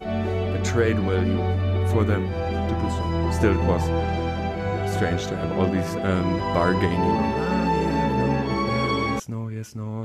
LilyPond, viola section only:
\new Staff \with { instrumentName = "Viola section" } { \time 3/4 \key e \dorian \tempo 4 = 79 <a d'>16 <fis fis'>16 <a d'>16 <fis fis'>16 <a d'>16 <fis fis'>16 <a d'>16 <fis fis'>16 <a d'>16 <fis fis'>16 <a d'>16 <fis fis'>16 | <e e'>16 <g b>16 <e e'>16 <g b>16 <e e'>16 <g b>16 <e e'>16 <g b>16 <e e'>16 <g b>16 <e e'>16 <g b>16 | <e e'>16 <g b>16 <e e'>16 <g b>16 <e e'>16 <g b>16 <e e'>16 <g b>16 <e e'>16 <g b>16 <e e'>16 <g b>16 | <g e'>16 <a cis'>16 <g e'>16 <a cis'>16 <g e'>16 <a cis'>16 <g e'>16 <a cis'>16 <g e'>16 <a cis'>16 <g e'>16 <a cis'>16 | }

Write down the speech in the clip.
a trade value for them to do so. Still it was Yeah. Strange to have all these um, bargaining on. Oh yeah, no, yeah, yes, no, yes, no.